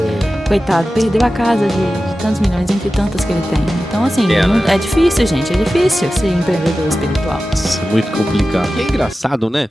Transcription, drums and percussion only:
0.21 kick, closed hi-hat
0.46 kick, closed hi-hat
0.70 snare, closed hi-hat
0.96 closed hi-hat
1.20 kick, closed hi-hat
1.45 closed hi-hat
1.70 snare, closed hi-hat
1.94 closed hi-hat
2.19 closed hi-hat
2.44 kick, closed hi-hat
2.69 snare, closed hi-hat
2.94 kick, open hi-hat
3.18 kick, crash
3.31 closed hi-hat
3.43 closed hi-hat
3.56 kick, closed hi-hat
3.68 snare
3.80 closed hi-hat
3.93 closed hi-hat
4.05 closed hi-hat
4.18 closed hi-hat
4.30 closed hi-hat
4.42 kick, closed hi-hat
4.55 closed hi-hat
4.67 snare
4.80 closed hi-hat
4.92 kick, closed hi-hat
5.05 closed hi-hat
5.17 kick, closed hi-hat
5.29 closed hi-hat
5.41 closed hi-hat
5.54 kick, closed hi-hat
5.66 snare
5.79 closed hi-hat
5.91 closed hi-hat
6.04 closed hi-hat
6.16 kick, closed hi-hat
6.28 closed hi-hat
6.41 closed hi-hat
6.53 closed hi-hat
6.66 snare
6.79 closed hi-hat
6.91 closed hi-hat
7.03 closed hi-hat
7.15 kick, closed hi-hat
7.28 closed hi-hat
7.40 closed hi-hat
7.52 kick, closed hi-hat
7.65 snare
7.77 closed hi-hat
7.90 closed hi-hat
8.02 closed hi-hat
8.15 closed hi-hat
8.27 closed hi-hat
8.39 kick, closed hi-hat
8.51 closed hi-hat
8.64 snare
8.77 closed hi-hat
8.89 kick, closed hi-hat
9.01 closed hi-hat

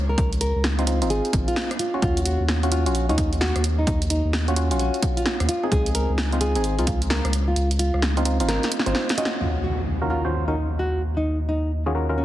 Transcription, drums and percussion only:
0.18 kick, closed hi-hat
0.33 closed hi-hat
0.41 closed hi-hat
0.64 snare
0.79 closed hi-hat
0.87 closed hi-hat
1.02 closed hi-hat
1.10 closed hi-hat
1.25 closed hi-hat
1.33 kick, closed hi-hat
1.48 closed hi-hat
1.56 snare
1.71 cross-stick, closed hi-hat
1.79 closed hi-hat
2.02 kick, closed hi-hat
2.17 closed hi-hat
2.26 closed hi-hat
2.49 snare
2.63 closed hi-hat
2.72 closed hi-hat
2.86 closed hi-hat
2.95 closed hi-hat
3.09 closed hi-hat
3.18 kick, closed hi-hat
3.33 closed hi-hat
3.41 snare
3.56 cross-stick, closed hi-hat
3.64 closed hi-hat
3.87 kick, closed hi-hat
4.02 closed hi-hat
4.10 closed hi-hat
4.33 snare
4.48 closed hi-hat
4.56 closed hi-hat
4.71 closed hi-hat
4.79 closed hi-hat
4.94 closed hi-hat
5.02 kick, closed hi-hat
5.17 closed hi-hat
5.26 snare
5.40 cross-stick, closed hi-hat
5.49 closed hi-hat
5.72 kick, closed hi-hat
5.86 closed hi-hat
5.95 closed hi-hat
6.18 snare
6.32 closed hi-hat
6.41 closed hi-hat
6.55 closed hi-hat
6.64 closed hi-hat
6.79 closed hi-hat
6.87 kick, closed hi-hat
7.02 closed hi-hat
7.10 snare
7.25 cross-stick, closed hi-hat
7.33 closed hi-hat
7.56 closed hi-hat
7.71 closed hi-hat
7.79 closed hi-hat
7.94 cross-stick
8.02 snare
8.17 closed hi-hat
8.25 closed hi-hat
8.40 closed hi-hat
8.49 snare, closed hi-hat
8.63 snare, closed hi-hat
8.72 closed hi-hat
8.79 snare
8.86 closed hi-hat
8.95 snare
9.09 snare, closed hi-hat
9.18 closed hi-hat
9.25 snare

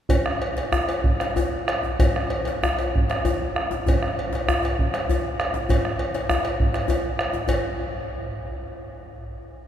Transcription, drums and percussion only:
0.09 bombo low, cowbell, djembe bass
0.26 bombo rim
0.41 bombo rim, cowbell, djembe slap
0.57 bombo rim, cowbell, djembe slap
0.72 bombo rim, djembe bass
0.89 cowbell, djembe tone
1.04 bombo low
1.20 bombo rim, cowbell, djembe slap
1.36 cowbell, djembe bass
1.52 djembe slap
1.68 bombo rim, cowbell
1.83 djembe tone
1.99 bombo low, cowbell, djembe bass
2.16 bombo rim
2.30 bombo rim, cowbell, djembe slap
2.45 bombo rim, cowbell, djembe slap
2.63 bombo rim, djembe bass
2.79 cowbell, djembe tone
2.96 bombo low
3.09 bombo rim, cowbell, djembe slap
3.25 cowbell, djembe bass
3.40 djembe slap
3.56 bombo rim
3.71 djembe slap, djembe tone
3.86 bombo low, cowbell, djembe bass
4.03 bombo rim
4.17 bombo rim, cowbell, djembe slap
4.33 bombo rim, cowbell, djembe slap
4.48 bombo rim, djembe bass
4.62 cowbell, djembe tone
4.79 bombo low
4.94 bombo rim, cowbell, djembe slap
5.09 cowbell, djembe bass
5.23 djembe slap
5.40 bombo rim, cowbell
5.54 djembe slap, djembe tone
5.69 bombo rim, bombo low, cowbell, djembe bass
5.85 bombo rim, djembe slap
5.99 cowbell
6.14 bombo rim, cowbell, djembe slap
6.29 bombo rim, djembe bass
6.44 bombo rim, cowbell, djembe tone
6.60 bombo low
6.74 bombo rim, cowbell, djembe slap
6.88 bombo rim, cowbell, djembe bass
7.04 djembe slap
7.18 bombo rim, cowbell, djembe slap
7.33 bombo rim, djembe slap, djembe tone
7.48 bombo low, cowbell, djembe bass

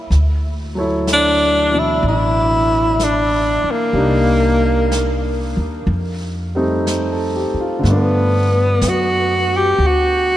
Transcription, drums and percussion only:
0.11 brush sweep, snare
1.07 brush sweep, snare, hi-hat pedal
2.04 brush sweep
2.99 brush sweep, snare, hi-hat pedal
3.96 brush sweep
4.92 brush sweep, snare, hi-hat pedal
5.89 brush sweep
6.87 brush sweep, snare, hi-hat pedal
7.85 brush sweep, snare
8.81 brush sweep, snare, hi-hat pedal
9.79 brush sweep

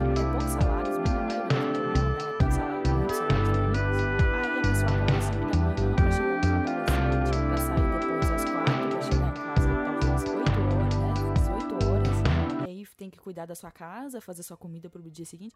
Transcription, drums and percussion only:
0.16 closed hi-hat, tambourine
0.40 closed hi-hat, tambourine
0.61 kick, closed hi-hat, tambourine
0.86 closed hi-hat
1.06 kick, closed hi-hat, tambourine
1.30 closed hi-hat, tambourine
1.51 snare, closed hi-hat, tambourine
1.75 closed hi-hat
1.95 closed hi-hat, tambourine
2.20 closed hi-hat, tambourine
2.40 kick, closed hi-hat, tambourine
2.85 closed hi-hat, tambourine
3.09 closed hi-hat, tambourine
3.30 snare, closed hi-hat, tambourine
3.54 closed hi-hat
3.74 closed hi-hat, tambourine
3.99 closed hi-hat, tambourine
4.19 kick, closed hi-hat, tambourine
4.43 closed hi-hat
4.64 closed hi-hat, tambourine
4.88 snare, closed hi-hat, tambourine
5.08 snare, closed hi-hat, tambourine
5.33 closed hi-hat
5.53 closed hi-hat, tambourine
5.78 closed hi-hat, tambourine
5.98 kick, closed hi-hat, tambourine
6.43 closed hi-hat, tambourine
6.67 closed hi-hat, tambourine
6.88 snare, closed hi-hat, tambourine
7.12 closed hi-hat
7.33 closed hi-hat, tambourine
7.57 closed hi-hat, tambourine
7.77 kick, closed hi-hat, tambourine
8.02 closed hi-hat
8.22 kick, closed hi-hat, tambourine
8.46 closed hi-hat, tambourine
8.67 snare, closed hi-hat, tambourine
8.91 closed hi-hat
9.11 closed hi-hat, tambourine
9.36 closed hi-hat, tambourine
9.56 kick, closed hi-hat, tambourine
10.01 closed hi-hat, tambourine
10.26 closed hi-hat, tambourine
10.46 snare, closed hi-hat, tambourine
10.70 closed hi-hat
10.91 closed hi-hat, tambourine
11.15 closed hi-hat, tambourine
11.36 kick, closed hi-hat, tambourine
11.60 closed hi-hat
11.81 closed hi-hat, tambourine
12.05 snare, closed hi-hat, tambourine
12.26 snare, closed hi-hat, tambourine
12.50 closed hi-hat

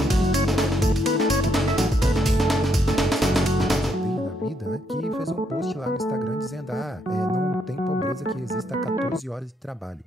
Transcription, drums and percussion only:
0.00 snare
0.10 kick, ride, tambourine
0.24 tambourine
0.34 ride, tambourine
0.48 snare, tambourine
0.58 snare, ride, tambourine
0.72 snare, tambourine
0.82 kick, ride, tambourine
0.96 ride, tambourine
1.06 ride, tambourine
1.20 snare, tambourine
1.30 ride, tambourine
1.44 ride, tambourine
1.54 snare, ride, tambourine
1.68 snare, tambourine
1.78 snare, ride, tambourine
1.92 kick, tambourine
2.02 kick, ride, tambourine
2.16 snare, tambourine
2.26 kick, open hi-hat, tambourine
2.40 snare, tambourine
2.50 snare, ride, tambourine
2.64 snare, tambourine
2.74 kick, ride, tambourine
2.87 snare, tambourine
2.98 snare, ride, tambourine
3.11 snare, ride, tambourine
3.22 snare, ride, tambourine
3.36 snare, ride, tambourine
3.46 ride, tambourine
3.60 snare, tambourine
3.70 snare, ride, tambourine
3.84 snare, tambourine

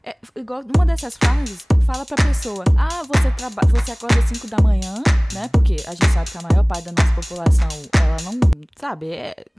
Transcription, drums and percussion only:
0.74 kick, closed hi-hat
0.98 open hi-hat
1.12 closed hi-hat
1.22 kick, clap, closed hi-hat
1.46 open hi-hat
1.60 closed hi-hat
1.70 kick, closed hi-hat
1.94 open hi-hat
2.08 closed hi-hat
2.18 kick, clap, closed hi-hat
2.42 open hi-hat
2.56 closed hi-hat
2.66 kick, closed hi-hat
2.90 open hi-hat
3.04 closed hi-hat
3.14 kick, clap, closed hi-hat
3.39 open hi-hat
3.52 closed hi-hat
3.62 kick, closed hi-hat
3.77 clap
3.87 open hi-hat
4.00 closed hi-hat
4.10 kick, clap, closed hi-hat
4.34 open hi-hat
4.48 closed hi-hat
4.58 kick, closed hi-hat
4.82 open hi-hat
4.96 closed hi-hat
5.06 kick, clap, closed hi-hat
5.30 open hi-hat
5.44 closed hi-hat
5.54 kick, closed hi-hat
5.78 open hi-hat
5.92 closed hi-hat
6.02 kick, clap, closed hi-hat
6.26 open hi-hat
6.40 closed hi-hat
6.50 kick, closed hi-hat
6.74 open hi-hat
6.88 closed hi-hat
6.98 kick, clap, closed hi-hat
7.22 open hi-hat
7.36 closed hi-hat
7.46 kick, closed hi-hat
7.60 clap, closed hi-hat
7.70 open hi-hat
7.84 closed hi-hat
7.94 kick, clap, closed hi-hat
8.18 open hi-hat
8.32 closed hi-hat
8.42 kick, closed hi-hat

